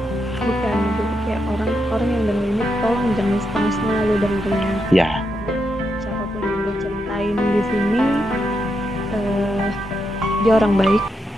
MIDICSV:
0, 0, Header, 1, 6, 480
1, 0, Start_track
1, 0, Tempo, 632244
1, 556, Time_signature, 6, 3, 24, 8
1, 8413, End_track
2, 0, Start_track
2, 0, Title_t, "String section"
2, 0, Program_c, 0, 48
2, 7767, Note_on_c, 0, 79, 61
2, 7770, Note_on_c, 0, 83, 79
2, 7772, Note_on_c, 0, 74, 61
2, 7773, Note_on_c, 0, 69, 73
2, 8413, Note_off_c, 0, 69, 0
2, 8413, Note_off_c, 0, 74, 0
2, 8413, Note_off_c, 0, 79, 0
2, 8413, Note_off_c, 0, 83, 0
2, 8413, End_track
3, 0, Start_track
3, 0, Title_t, "Clean electric guitar"
3, 0, Program_c, 1, 27
3, 1991, Note_on_c, 1, 55, 63
3, 1998, Note_on_c, 1, 67, 55
3, 2235, Note_on_c, 1, 59, 50
3, 2475, Note_on_c, 1, 62, 53
3, 2705, Note_off_c, 1, 59, 0
3, 2714, Note_on_c, 1, 59, 43
3, 2944, Note_off_c, 1, 67, 0
3, 2953, Note_on_c, 1, 67, 51
3, 3186, Note_off_c, 1, 59, 0
3, 3195, Note_on_c, 1, 59, 46
3, 3428, Note_off_c, 1, 55, 0
3, 3431, Note_on_c, 1, 52, 74
3, 3434, Note_off_c, 1, 67, 0
3, 3437, Note_on_c, 1, 69, 62
3, 3485, Note_off_c, 1, 59, 0
3, 3485, Note_off_c, 1, 62, 0
3, 3678, Note_on_c, 1, 60, 52
3, 3918, Note_on_c, 1, 64, 49
3, 4150, Note_off_c, 1, 60, 0
3, 4159, Note_on_c, 1, 60, 49
3, 4388, Note_off_c, 1, 69, 0
3, 4398, Note_on_c, 1, 69, 59
3, 4634, Note_off_c, 1, 60, 0
3, 4643, Note_on_c, 1, 60, 45
3, 4875, Note_off_c, 1, 52, 0
3, 4878, Note_off_c, 1, 69, 0
3, 4884, Note_on_c, 1, 55, 78
3, 4888, Note_on_c, 1, 67, 63
3, 4927, Note_off_c, 1, 64, 0
3, 4929, Note_off_c, 1, 60, 0
3, 5121, Note_on_c, 1, 59, 52
3, 5359, Note_on_c, 1, 64, 51
3, 5603, Note_off_c, 1, 59, 0
3, 5606, Note_on_c, 1, 59, 46
3, 5837, Note_off_c, 1, 67, 0
3, 5840, Note_on_c, 1, 67, 57
3, 6080, Note_off_c, 1, 59, 0
3, 6083, Note_on_c, 1, 59, 48
3, 6318, Note_off_c, 1, 59, 0
3, 6321, Note_on_c, 1, 59, 71
3, 6323, Note_off_c, 1, 67, 0
3, 6326, Note_on_c, 1, 67, 64
3, 6367, Note_off_c, 1, 64, 0
3, 6561, Note_off_c, 1, 59, 0
3, 6564, Note_on_c, 1, 59, 52
3, 6798, Note_on_c, 1, 62, 46
3, 7032, Note_off_c, 1, 59, 0
3, 7035, Note_on_c, 1, 59, 47
3, 7279, Note_off_c, 1, 67, 0
3, 7282, Note_on_c, 1, 67, 49
3, 7516, Note_off_c, 1, 59, 0
3, 7519, Note_on_c, 1, 59, 43
3, 7542, Note_off_c, 1, 55, 0
3, 7763, Note_on_c, 1, 55, 81
3, 7993, Note_off_c, 1, 62, 0
3, 7996, Note_on_c, 1, 62, 59
3, 8236, Note_off_c, 1, 59, 0
3, 8239, Note_on_c, 1, 59, 63
3, 8413, Note_off_c, 1, 55, 0
3, 8413, Note_off_c, 1, 59, 0
3, 8413, Note_off_c, 1, 62, 0
3, 8413, Note_off_c, 1, 67, 0
3, 8413, End_track
4, 0, Start_track
4, 0, Title_t, "Grand piano"
4, 0, Program_c, 2, 0
4, 0, Note_on_c, 2, 60, 73
4, 312, Note_on_c, 2, 59, 81
4, 322, Note_off_c, 2, 60, 0
4, 548, Note_on_c, 2, 57, 75
4, 561, Note_off_c, 2, 59, 0
4, 1268, Note_on_c, 2, 60, 86
4, 1294, Note_off_c, 2, 57, 0
4, 1783, Note_off_c, 2, 60, 0
4, 1977, Note_on_c, 2, 59, 82
4, 2703, Note_on_c, 2, 62, 85
4, 2730, Note_off_c, 2, 59, 0
4, 3400, Note_off_c, 2, 62, 0
4, 3429, Note_on_c, 2, 64, 84
4, 4163, Note_on_c, 2, 60, 79
4, 4176, Note_off_c, 2, 64, 0
4, 4671, Note_off_c, 2, 60, 0
4, 4877, Note_on_c, 2, 55, 78
4, 5328, Note_off_c, 2, 55, 0
4, 5600, Note_on_c, 2, 59, 83
4, 6063, Note_on_c, 2, 57, 78
4, 6094, Note_off_c, 2, 59, 0
4, 6305, Note_on_c, 2, 59, 75
4, 6319, Note_off_c, 2, 57, 0
4, 7481, Note_off_c, 2, 59, 0
4, 7757, Note_on_c, 2, 85, 80
4, 8249, Note_on_c, 2, 86, 90
4, 8252, Note_off_c, 2, 85, 0
4, 8413, Note_off_c, 2, 86, 0
4, 8413, End_track
5, 0, Start_track
5, 0, Title_t, "Felt piano"
5, 0, Program_c, 3, 0
5, 0, Control_c, 3, 64, 127
5, 0, Note_on_c, 3, 48, 56
5, 0, Note_on_c, 3, 64, 42
5, 0, Note_on_c, 3, 67, 47
5, 77, Note_on_c, 3, 55, 47
5, 298, Note_off_c, 3, 67, 0
5, 309, Note_on_c, 3, 67, 41
5, 525, Note_off_c, 3, 48, 0
5, 529, Note_off_c, 3, 64, 0
5, 542, Note_off_c, 3, 55, 0
5, 546, Note_off_c, 3, 67, 0
5, 553, Note_on_c, 3, 62, 60
5, 565, Control_c, 3, 64, 0
5, 676, Control_c, 3, 64, 127
5, 794, Note_on_c, 3, 69, 44
5, 1017, Note_off_c, 3, 62, 0
5, 1028, Note_on_c, 3, 62, 42
5, 1259, Note_off_c, 3, 69, 0
5, 1270, Note_on_c, 3, 69, 41
5, 1501, Note_off_c, 3, 62, 0
5, 1513, Note_on_c, 3, 62, 42
5, 1742, Note_off_c, 3, 69, 0
5, 1753, Note_on_c, 3, 69, 40
5, 1981, Note_off_c, 3, 62, 0
5, 1988, Note_off_c, 3, 69, 0
5, 1989, Note_on_c, 3, 55, 60
5, 2008, Control_c, 3, 64, 0
5, 2125, Control_c, 3, 64, 127
5, 2229, Note_off_c, 3, 55, 0
5, 2241, Note_on_c, 3, 55, 41
5, 2457, Note_off_c, 3, 55, 0
5, 2468, Note_on_c, 3, 55, 44
5, 2701, Note_off_c, 3, 55, 0
5, 2712, Note_on_c, 3, 55, 44
5, 2931, Note_off_c, 3, 55, 0
5, 2942, Note_on_c, 3, 55, 44
5, 3185, Note_off_c, 3, 55, 0
5, 3197, Note_on_c, 3, 55, 47
5, 3429, Note_on_c, 3, 57, 59
5, 3431, Note_off_c, 3, 55, 0
5, 3448, Control_c, 3, 64, 0
5, 3600, Control_c, 3, 64, 127
5, 3668, Note_off_c, 3, 57, 0
5, 3680, Note_on_c, 3, 57, 44
5, 3900, Note_off_c, 3, 57, 0
5, 3912, Note_on_c, 3, 57, 42
5, 4143, Note_off_c, 3, 57, 0
5, 4155, Note_on_c, 3, 57, 44
5, 4388, Note_off_c, 3, 57, 0
5, 4400, Note_on_c, 3, 57, 43
5, 4626, Note_off_c, 3, 57, 0
5, 4637, Note_on_c, 3, 57, 43
5, 4871, Note_off_c, 3, 57, 0
5, 4876, Note_on_c, 3, 52, 58
5, 4889, Control_c, 3, 64, 0
5, 5045, Control_c, 3, 64, 127
5, 5110, Note_off_c, 3, 52, 0
5, 5121, Note_on_c, 3, 52, 42
5, 5352, Note_off_c, 3, 52, 0
5, 5363, Note_on_c, 3, 52, 50
5, 5589, Note_off_c, 3, 52, 0
5, 5600, Note_on_c, 3, 52, 49
5, 5831, Note_off_c, 3, 52, 0
5, 5842, Note_on_c, 3, 52, 44
5, 6065, Note_off_c, 3, 52, 0
5, 6077, Note_on_c, 3, 52, 46
5, 6311, Note_off_c, 3, 52, 0
5, 6320, Note_on_c, 3, 55, 59
5, 6327, Control_c, 3, 64, 0
5, 6447, Control_c, 3, 64, 127
5, 6547, Note_off_c, 3, 55, 0
5, 6559, Note_on_c, 3, 55, 43
5, 6782, Note_off_c, 3, 55, 0
5, 6793, Note_on_c, 3, 55, 46
5, 7033, Note_off_c, 3, 55, 0
5, 7044, Note_on_c, 3, 55, 50
5, 7271, Note_off_c, 3, 55, 0
5, 7282, Note_on_c, 3, 55, 42
5, 7284, Note_on_c, 3, 79, 49
5, 7504, Note_off_c, 3, 79, 0
5, 7510, Note_off_c, 3, 55, 0
5, 7521, Note_on_c, 3, 55, 43
5, 7521, Note_on_c, 3, 74, 57
5, 7743, Note_off_c, 3, 74, 0
5, 7749, Note_off_c, 3, 55, 0
5, 7760, Note_on_c, 3, 55, 72
5, 7767, Control_c, 3, 64, 0
5, 7883, Control_c, 3, 64, 127
5, 7997, Note_on_c, 3, 62, 57
5, 8232, Note_on_c, 3, 71, 57
5, 8413, Note_off_c, 3, 55, 0
5, 8413, Note_off_c, 3, 62, 0
5, 8413, Note_off_c, 3, 71, 0
5, 8413, End_track
6, 0, Start_track
6, 0, Title_t, "Analog synth bass"
6, 0, Program_c, 4, 38
6, 0, Note_on_c, 4, 36, 94
6, 288, Note_off_c, 4, 36, 0
6, 312, Note_on_c, 4, 36, 87
6, 540, Note_off_c, 4, 36, 0
6, 550, Note_on_c, 4, 38, 101
6, 1724, Note_off_c, 4, 38, 0
6, 1759, Note_on_c, 4, 30, 91
6, 1984, Note_off_c, 4, 30, 0
6, 1998, Note_on_c, 4, 31, 106
6, 3168, Note_off_c, 4, 31, 0
6, 3198, Note_on_c, 4, 31, 88
6, 3424, Note_off_c, 4, 31, 0
6, 3439, Note_on_c, 4, 33, 92
6, 4609, Note_off_c, 4, 33, 0
6, 4635, Note_on_c, 4, 29, 87
6, 4863, Note_off_c, 4, 29, 0
6, 4874, Note_on_c, 4, 28, 104
6, 6046, Note_off_c, 4, 28, 0
6, 6083, Note_on_c, 4, 29, 80
6, 6307, Note_off_c, 4, 29, 0
6, 6321, Note_on_c, 4, 31, 104
6, 7489, Note_off_c, 4, 31, 0
6, 7521, Note_on_c, 4, 29, 84
6, 7745, Note_off_c, 4, 29, 0
6, 7759, Note_on_c, 4, 31, 117
6, 8413, Note_off_c, 4, 31, 0
6, 8413, End_track
0, 0, End_of_file